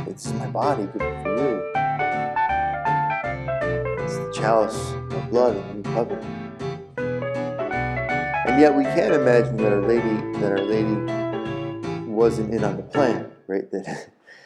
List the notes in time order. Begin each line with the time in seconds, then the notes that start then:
0.24 E1 C#3 E3 A3 C#4 G4
0.61 C#3 E3 A3 B3 C#4 E4 G4 A4
0.99 D2 D3 A3 C4 F#4 A4 C5
1.25 A4 D5
1.37 D3 A3 C4 F#4 A4
1.74 A1 D3 A3 C4 F#4 A4 E5 G5
1.98 C4 D4 E4 F#4 A4 D5 F#5
2.11 D3 A3 C4 F#4 A4
2.36 F#5 A5
2.48 D2 D3 F3 C4 D4 A4 D5 G5
2.74 D5 F5
2.85 D3 F3 A3 C4 D4 F4 A4 F5 A5
3.10 E5 G5
3.23 C2 D3 F3 C4 D4 A4 D5 F5
3.48 C5 E5
3.61 B1 D3 F3 C4 D4 A4 D5
3.85 A4 C5
3.97 A1 C#3 E3 A3 C#4 G4 B4
4.36 C#3 E3 A3 C#4 G4
4.60 A3 B3 C#4 E4 G4
4.73 E1 C#3 E3 A3 C#4 G4
5.10 C#3 E3 A3 C#4 G4
5.34 A3 B3 C#4 E4 F#4
5.47 A1 C#3 E3 A3 C#4 G4
5.84 C#3 E3 A3 C#4 G4
6.09 A3 B3 C#4 E4 G4
6.22 G1 C#3 E3 A3 C#4 G4
6.59 F#1 C#3 E3 A3 C#4 G4
6.97 E1 E3 B3 D4 G#4 B4
7.22 G#4 C#5
7.34 E3 B3 D4 G#4
7.58 G#3 B3 D4 E4 F#4 C#5 E5
7.71 B1 E3 B3 D4 G#4 D5 F#5
7.96 C#5 E5
8.09 C#2 E3 B3 D4 G#4 D5 F#5
8.34 E5 G#5
8.46 D2 D3 A3 C4 D4 E4 F#4 A4 D5 F#5
8.83 D3 A3 C4 F#4 A4 C5 E5
9.09 A4 D5
9.21 C2 D3 A3 C4 F#4 A4
9.58 B1 D3 A3 C4 F#4 A4 B4
9.82 A3 B3 C#4 E4 G4
9.95 A1 C#3 E3 A3 B3 C#4 E4 G4 A4
10.33 C#3 E3 A3 C#4 G4
10.58 C#5
10.70 E1 C#3 E3 A3 C#4 G4 B4
11.08 C#3 E3 A3 C#4 G4 E5
11.32 A3 B3 C#4 E4 G4 C#5
11.45 A1 C#3 E3 A3 C#4 G4 C#5
11.83 C#3 E3 A3 C#4 G4
12.20 E1 C#3 E3 A3 C#4 G4
12.57 C#3 E3 A3 C#4 G4
12.94 A1 A2 C#3 E3 A3 B3 C#4 E4 G4 A4 C#5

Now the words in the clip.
This is my body given for you. It's the chalice, my blood, and the new covenant. And yet we can't imagine that Our Lady that Our Lady wasn't in on the plan, right? That